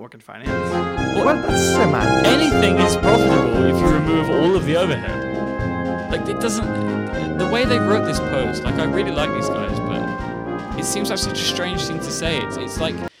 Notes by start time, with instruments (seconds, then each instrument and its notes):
0.45 tuba F2, woodwind section C4 F5, euphonium G#4, trumpet section C5, concert bass drum, snare, crash
0.71 french horn section F3 C4 F4, trombone section F3 C4, trumpet section G#4, snare
0.97 tuba C2, woodwind section C4 F5, euphonium D#4, trumpet section G#5, concert bass drum
1.22 french horn section F3 C4 F4, trombone section F3 C4, euphonium F4, snare
1.48 tuba F2, euphonium G4, trumpet section G5, concert bass drum, snare
1.74 french horn section F3 C4 F4, trombone section F3 C4, trumpet section F5, snare
1.87 snare
2.00 tuba C2, woodwind section C4 F5, euphonium F4, trumpet section G#5, concert bass drum, snare
2.25 trombone section F3 C4, french horn section F3 C4 F4, trumpet section G5, snare
2.39 snare
2.51 tuba F2, woodwind section C4 F5, euphonium G#4, trumpet section F5, concert bass drum, snare, crash
2.76 french horn section F3 C4 F4, trombone section F3 C4, trumpet section D#5, snare
3.02 tuba C2, woodwind section C4 F5, euphonium G#4, trumpet section F5, concert bass drum
3.28 trombone section F3 C4, french horn section F3 C4 F4, trumpet section C#5, snare
3.54 tuba F2, woodwind section C4 F5, euphonium G4, trumpet section C5, concert bass drum, snare
3.79 french horn section F3 C4 F4, trombone section F3 C4, euphonium F4, snare
3.93 snare
4.05 tuba C2, euphonium G#4, trumpet section A#4, concert bass drum, snare
4.30 french horn section F3 C4 F4, trombone section F3 C4, snare
4.43 snare
4.56 tuba F2, trombone section G#3 C4, woodwind section C4 G#5, trumpet section G#4, concert bass drum, snare, crash
4.69 snare
4.82 french horn section G#3 C4 F4, trumpet section A#4, snare
5.07 tuba C2, trumpet section C5, concert bass drum, snare
5.33 french horn section G#3 C4 F4, snare
5.46 snare
5.59 tuba F2, trumpet section C5, concert bass drum, snare
5.84 french horn section G#3 C4 F4, snare
5.97 snare
6.10 tuba C2, trumpet section G#4, concert bass drum, snare
6.36 french horn section G#3 C4 F4
6.49 snare
6.61 tuba G#2, woodwind section C4 F#5, trombone section C4, trumpet section C5, concert bass drum, snare
6.75 snare
6.87 french horn section G#3 C4 F#4, trumpet section A#4, snare
7.13 tuba D#2, trumpet section C5, concert bass drum, snare
7.38 french horn section G#3 C4 F#4, trumpet section C#5, snare
7.51 snare
7.64 tuba G#2, trombone section F#3, trumpet section D#5, concert bass drum, snare
7.89 french horn section G#3 C4 F#4, snare
8.02 snare
8.15 tuba D#2, trumpet section C5, concert bass drum, snare
8.41 french horn section G#3 C4 F#4
8.53 snare
8.66 tuba C#2, trombone section F3 G#3, woodwind section C#4 F5, trumpet section A#4, concert bass drum, snare, crash
8.79 snare
8.91 french horn section G#3 C#4 F4, trumpet section C5, snare
9.17 tuba G#1, trumpet section C#5, concert bass drum, snare
9.43 french horn section G#3 C#4 F4, snare
9.55 snare
9.68 tuba A#1, trombone section G3, woodwind section F4 G5, trumpet section C#5, concert bass drum, snare
9.93 french horn section G3 C#4 F4, trumpet section C5, snare
10.06 snare
10.19 tuba A#1, trumpet section A#4, concert bass drum, snare
10.45 french horn section G3 C#4 F4, trumpet section G#4
10.58 snare
10.70 tuba C2, trombone section F3, trumpet section G4, concert bass drum, snare
10.84 snare
10.96 french horn section G3 C4 F4, snare
11.22 tuba G1, woodwind section D#4, concert bass drum, snare
11.47 french horn section G3 C4 F4, woodwind section F4, snare
11.61 snare
11.72 tuba C2, trombone section E3 G3, woodwind section G4, concert bass drum, snare
11.99 french horn section G3 C4 E4
12.24 tuba G1, woodwind section G4, trumpet section A#4, concert bass drum, snare
12.50 french horn section G3 C4 E4
12.76 tuba F2, trombone section F3 G#3, woodwind section F4 G#5, trumpet section G#4, concert bass drum, snare, crash
12.89 snare
13.02 french horn section G#3 C4 F4, trumpet section A#4, snare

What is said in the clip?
work in finance. Well, well that's semantics Anything is profitable if you remove all of the overhead. Like, it doesn't. The way they wrote this post, like, I really like these guys, but it seems like such a strange thing to say. It's it's like